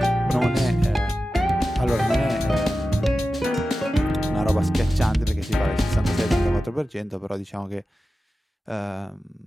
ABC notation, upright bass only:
X:1
M:4/4
L:1/16
Q:"Swing 16ths" 1/4=115
K:Bbmix
V:1 name="Upright bass" clef=bass
B,,,2 B,,2 B,,,2 A,,, z A,,, z F,,2 D,, B,,, B,,2 | B,,, z B,,, z _D,,2 B,, z D,,2 z4 F,,,2- | F,,,2 F,,2 F,,,2 E,, z E,, z C,,2 A,,, F,,, F,,2 | F,,,2 z12 z2 |]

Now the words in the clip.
Non è, eh, allora, non è ehm, una roba schiacciante perché si parla di 66-34%, però diciamo che uh,